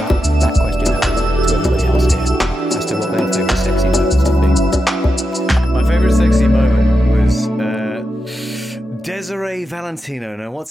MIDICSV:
0, 0, Header, 1, 5, 480
1, 0, Start_track
1, 0, Key_signature, 2, "minor"
1, 0, Tempo, 618557
1, 424, Time_signature, 4, 2, 24, 8
1, 8164, End_track
2, 0, Start_track
2, 0, Title_t, "Synth texture"
2, 0, Program_c, 0, 99
2, 0, Note_on_c, 0, 76, 82
2, 0, Note_on_c, 0, 88, 85
2, 4271, Note_off_c, 0, 76, 0
2, 4272, Note_off_c, 0, 88, 0
2, 8164, End_track
3, 0, Start_track
3, 0, Title_t, "String machine"
3, 0, Program_c, 1, 50
3, 0, Note_on_c, 1, 57, 72
3, 0, Note_on_c, 1, 59, 67
3, 0, Note_on_c, 1, 62, 82
3, 387, Note_off_c, 1, 59, 0
3, 390, Note_off_c, 1, 57, 0
3, 421, Note_on_c, 1, 66, 68
3, 421, Note_on_c, 1, 69, 83
3, 425, Note_on_c, 1, 52, 76
3, 425, Note_on_c, 1, 67, 71
3, 2069, Note_off_c, 1, 62, 0
3, 2085, Note_off_c, 1, 66, 0
3, 2085, Note_off_c, 1, 69, 0
3, 2087, Note_off_c, 1, 67, 0
3, 2088, Note_off_c, 1, 52, 0
3, 2102, Note_on_c, 1, 61, 65
3, 2103, Note_on_c, 1, 64, 66
3, 2105, Note_on_c, 1, 54, 76
3, 2105, Note_on_c, 1, 71, 77
3, 4241, Note_off_c, 1, 61, 0
3, 4242, Note_off_c, 1, 64, 0
3, 4242, Note_off_c, 1, 71, 0
3, 4243, Note_off_c, 1, 54, 0
3, 4259, Note_on_c, 1, 62, 68
3, 4261, Note_on_c, 1, 47, 72
3, 4262, Note_on_c, 1, 57, 70
3, 4263, Note_on_c, 1, 73, 82
3, 6771, Note_off_c, 1, 62, 0
3, 6772, Note_off_c, 1, 47, 0
3, 6772, Note_off_c, 1, 57, 0
3, 6773, Note_off_c, 1, 73, 0
3, 8164, End_track
4, 0, Start_track
4, 0, Title_t, "Analog synth bass"
4, 0, Program_c, 2, 38
4, 78, Note_on_c, 2, 30, 77
4, 152, Note_off_c, 2, 30, 0
4, 184, Note_on_c, 2, 38, 87
4, 356, Note_off_c, 2, 38, 0
4, 430, Note_on_c, 2, 28, 94
4, 733, Note_off_c, 2, 28, 0
4, 797, Note_on_c, 2, 28, 90
4, 1212, Note_off_c, 2, 28, 0
4, 1276, Note_on_c, 2, 35, 101
4, 1351, Note_off_c, 2, 35, 0
4, 1385, Note_on_c, 2, 35, 90
4, 1810, Note_off_c, 2, 35, 0
4, 1863, Note_on_c, 2, 28, 83
4, 1953, Note_off_c, 2, 28, 0
4, 2715, Note_on_c, 2, 30, 81
4, 3131, Note_off_c, 2, 30, 0
4, 3195, Note_on_c, 2, 37, 96
4, 3540, Note_on_c, 2, 30, 77
4, 3552, Note_off_c, 2, 37, 0
4, 3631, Note_off_c, 2, 30, 0
4, 4265, Note_on_c, 2, 35, 87
4, 5673, Note_off_c, 2, 35, 0
4, 8164, End_track
5, 0, Start_track
5, 0, Title_t, "Drums"
5, 77, Note_on_c, 9, 60, 76
5, 78, Note_on_c, 9, 36, 96
5, 155, Note_off_c, 9, 36, 0
5, 155, Note_off_c, 9, 60, 0
5, 187, Note_on_c, 9, 69, 65
5, 264, Note_off_c, 9, 69, 0
5, 316, Note_on_c, 9, 69, 42
5, 322, Note_on_c, 9, 60, 45
5, 394, Note_off_c, 9, 69, 0
5, 400, Note_off_c, 9, 60, 0
5, 425, Note_on_c, 9, 69, 28
5, 430, Note_on_c, 9, 36, 98
5, 502, Note_off_c, 9, 69, 0
5, 507, Note_off_c, 9, 36, 0
5, 664, Note_on_c, 9, 69, 66
5, 669, Note_on_c, 9, 60, 64
5, 742, Note_off_c, 9, 69, 0
5, 747, Note_off_c, 9, 60, 0
5, 797, Note_on_c, 9, 39, 71
5, 797, Note_on_c, 9, 69, 38
5, 798, Note_on_c, 9, 36, 52
5, 875, Note_off_c, 9, 36, 0
5, 875, Note_off_c, 9, 39, 0
5, 875, Note_off_c, 9, 69, 0
5, 906, Note_on_c, 9, 60, 40
5, 908, Note_on_c, 9, 69, 27
5, 984, Note_off_c, 9, 60, 0
5, 986, Note_off_c, 9, 69, 0
5, 1147, Note_on_c, 9, 69, 68
5, 1224, Note_off_c, 9, 69, 0
5, 1274, Note_on_c, 9, 69, 37
5, 1277, Note_on_c, 9, 36, 90
5, 1280, Note_on_c, 9, 60, 66
5, 1352, Note_off_c, 9, 69, 0
5, 1354, Note_off_c, 9, 36, 0
5, 1358, Note_off_c, 9, 60, 0
5, 1388, Note_on_c, 9, 69, 27
5, 1466, Note_off_c, 9, 69, 0
5, 1513, Note_on_c, 9, 60, 47
5, 1590, Note_off_c, 9, 60, 0
5, 1626, Note_on_c, 9, 69, 68
5, 1628, Note_on_c, 9, 36, 94
5, 1704, Note_off_c, 9, 69, 0
5, 1705, Note_off_c, 9, 36, 0
5, 1756, Note_on_c, 9, 69, 37
5, 1834, Note_off_c, 9, 69, 0
5, 1863, Note_on_c, 9, 60, 66
5, 1868, Note_on_c, 9, 39, 70
5, 1868, Note_on_c, 9, 69, 29
5, 1941, Note_off_c, 9, 60, 0
5, 1946, Note_off_c, 9, 39, 0
5, 1946, Note_off_c, 9, 69, 0
5, 2102, Note_on_c, 9, 60, 46
5, 2103, Note_on_c, 9, 69, 62
5, 2180, Note_off_c, 9, 60, 0
5, 2181, Note_off_c, 9, 69, 0
5, 2231, Note_on_c, 9, 69, 37
5, 2308, Note_off_c, 9, 69, 0
5, 2343, Note_on_c, 9, 69, 28
5, 2420, Note_off_c, 9, 69, 0
5, 2471, Note_on_c, 9, 60, 61
5, 2549, Note_off_c, 9, 60, 0
5, 2582, Note_on_c, 9, 69, 72
5, 2660, Note_off_c, 9, 69, 0
5, 2711, Note_on_c, 9, 39, 68
5, 2711, Note_on_c, 9, 60, 43
5, 2711, Note_on_c, 9, 69, 36
5, 2716, Note_on_c, 9, 36, 49
5, 2788, Note_off_c, 9, 60, 0
5, 2789, Note_off_c, 9, 39, 0
5, 2789, Note_off_c, 9, 69, 0
5, 2793, Note_off_c, 9, 36, 0
5, 2821, Note_on_c, 9, 69, 27
5, 2898, Note_off_c, 9, 69, 0
5, 3053, Note_on_c, 9, 60, 68
5, 3059, Note_on_c, 9, 69, 68
5, 3131, Note_off_c, 9, 60, 0
5, 3137, Note_off_c, 9, 69, 0
5, 3188, Note_on_c, 9, 69, 39
5, 3195, Note_on_c, 9, 36, 81
5, 3266, Note_off_c, 9, 69, 0
5, 3273, Note_off_c, 9, 36, 0
5, 3300, Note_on_c, 9, 69, 25
5, 3301, Note_on_c, 9, 60, 48
5, 3378, Note_off_c, 9, 69, 0
5, 3379, Note_off_c, 9, 60, 0
5, 3541, Note_on_c, 9, 69, 62
5, 3618, Note_off_c, 9, 69, 0
5, 3668, Note_on_c, 9, 60, 58
5, 3669, Note_on_c, 9, 69, 37
5, 3674, Note_on_c, 9, 36, 52
5, 3745, Note_off_c, 9, 60, 0
5, 3746, Note_off_c, 9, 69, 0
5, 3752, Note_off_c, 9, 36, 0
5, 3782, Note_on_c, 9, 39, 73
5, 3782, Note_on_c, 9, 69, 30
5, 3859, Note_off_c, 9, 39, 0
5, 3859, Note_off_c, 9, 69, 0
5, 3912, Note_on_c, 9, 60, 46
5, 3914, Note_on_c, 9, 36, 88
5, 3989, Note_off_c, 9, 60, 0
5, 3992, Note_off_c, 9, 36, 0
5, 4019, Note_on_c, 9, 69, 66
5, 4097, Note_off_c, 9, 69, 0
5, 4150, Note_on_c, 9, 69, 39
5, 4228, Note_off_c, 9, 69, 0
5, 4265, Note_on_c, 9, 36, 87
5, 4266, Note_on_c, 9, 38, 97
5, 4266, Note_on_c, 9, 39, 78
5, 4343, Note_off_c, 9, 36, 0
5, 4344, Note_off_c, 9, 38, 0
5, 4344, Note_off_c, 9, 39, 0
5, 8164, End_track
0, 0, End_of_file